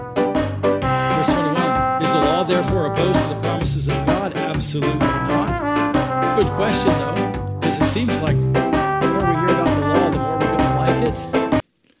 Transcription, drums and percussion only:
0.16 closed hi-hat
0.35 kick, snare
0.64 closed hi-hat
0.82 kick, crash
1.10 closed hi-hat
1.28 kick, snare
1.57 closed hi-hat
1.75 kick
2.04 closed hi-hat
2.21 kick, snare
2.51 closed hi-hat
2.68 kick
2.96 closed hi-hat
3.14 kick, snare
3.43 closed hi-hat
3.61 kick
3.89 closed hi-hat
4.07 kick, snare
4.37 closed hi-hat
4.54 kick
4.83 closed hi-hat
5.01 kick, snare
5.30 closed hi-hat
5.48 kick
5.76 closed hi-hat
5.94 kick, snare
6.23 open hi-hat
6.41 kick, hi-hat pedal
6.70 closed hi-hat
6.87 kick, snare
7.16 closed hi-hat
7.34 kick
7.62 closed hi-hat
7.80 kick, snare
8.09 closed hi-hat
8.27 kick
8.55 closed hi-hat
8.73 kick, snare
9.02 closed hi-hat
9.20 kick
9.48 closed hi-hat
9.66 kick, snare
9.94 closed hi-hat
10.12 kick
10.41 closed hi-hat
10.59 kick, snare
10.88 closed hi-hat
11.06 kick
11.34 closed hi-hat
11.52 kick, snare

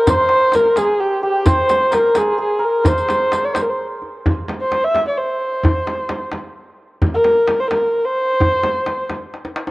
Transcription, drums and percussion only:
0.07 riq, tombak dum, frame drum
0.29 tombak tek
0.52 riq, tombak tek, frame drum
0.76 riq, tombak tek, frame drum
1.46 riq, tombak dum, frame drum
1.69 riq, tombak tek, frame drum
1.92 riq, tombak tek, frame drum
2.15 riq, tombak tek, frame drum
2.85 riq, tombak dum, frame drum
2.98 riq
3.09 riq, tombak tek, frame drum
3.32 riq, tombak tek, frame drum
3.55 riq, tombak tek, frame drum
4.02 tombak ka
4.26 tombak dum, frame drum
4.48 tombak tek, frame drum
4.72 tombak tek, frame drum
4.95 tombak tek, frame drum
5.63 frame drum, tombak dum
5.87 tombak tek, frame drum
6.09 tombak tek, frame drum
6.32 tombak tek, frame drum
7.02 tombak dum, frame drum
7.24 tombak tek, frame drum
7.47 tombak tek, frame drum
7.71 tombak tek, frame drum
8.40 frame drum, tombak dum
8.52 tombak ka
8.63 tombak tek, frame drum
8.86 tombak tek, frame drum
9.10 tombak tek, frame drum
9.34 tombak tek
9.45 tombak ka
9.56 tombak tek
9.67 tombak ka

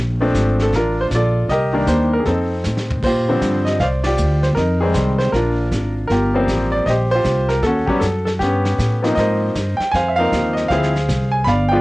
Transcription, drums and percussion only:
0.34 kick, snare, hi-hat pedal
0.59 snare
0.72 brush sweep, kick, snare
1.11 kick, snare, hi-hat pedal
1.49 brush sweep, kick, snare
1.87 kick, snare, hi-hat pedal
2.26 brush sweep, kick, snare
2.64 snare, hi-hat pedal
2.77 snare
2.91 floor tom
3.03 brush sweep, kick, snare, crash
3.41 kick, snare, hi-hat pedal
3.66 snare
3.80 brush sweep, kick, snare
4.04 snare, ride
4.18 hi-hat pedal
4.43 snare
4.56 brush sweep, kick, snare
4.94 kick, snare, hi-hat pedal
5.20 snare
5.33 brush sweep, kick, snare
5.71 kick, snare, hi-hat pedal
6.10 brush sweep, kick, snare
6.48 kick, snare, hi-hat pedal
6.86 brush sweep, kick, snare
7.24 kick, snare, hi-hat pedal
7.49 snare
7.63 brush sweep, kick, snare
7.88 kick
8.01 kick, snare, hi-hat pedal
8.27 snare
8.40 brush sweep, kick, snare
8.65 snare
8.78 kick, snare, hi-hat pedal
9.04 snare
9.17 brush sweep, kick, snare
9.55 kick, snare, hi-hat pedal
9.80 snare
9.94 brush sweep, kick, snare
10.32 kick, snare, hi-hat pedal
10.57 snare
10.70 brush sweep, kick, snare
10.83 snare
10.96 snare
11.08 kick, snare, hi-hat pedal
11.47 brush sweep, kick, snare

